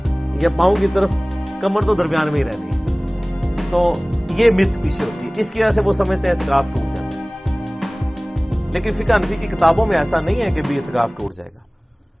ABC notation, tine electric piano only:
X:1
M:4/4
L:1/16
Q:"Swing 16ths" 1/4=85
K:Cm
V:1 name="Tine electric piano"
[G,CE]3 [G,CE]3 [G,CE]3 z [G,CE]4 [G,CE]2 | [E,F,A,CF]3 [E,F,A,CF]3 [E,F,A,CF]2 [D,F,G,=B,F] z [D,F,G,B,F]4- [D,F,G,B,F] z | [G,CE]3 [G,CE]3 [G,CE]3 z [G,CE]4 [G,CE]2 | [E,F,A,CF]3 [E,F,A,CF]3 [E,F,A,CF]2 [D,F,G,=B,F] z [D,F,G,B,F]4- [D,F,G,B,F] z |]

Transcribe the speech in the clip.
یا پاؤں کی طرف، کمر تو درمیان میں ہی رہنی ہے۔ تو یہ مت پیچھے ہوتی ہے۔ اس کی وجہ سے وہ سمجھتے ہیں اعتکاف ٹوٹ جاتا ہے۔ لیکن فقہ انفی کی کتابوں میں ایسا نہیں ہے کہ بھی اعتکاف ٹوٹ جائے گا۔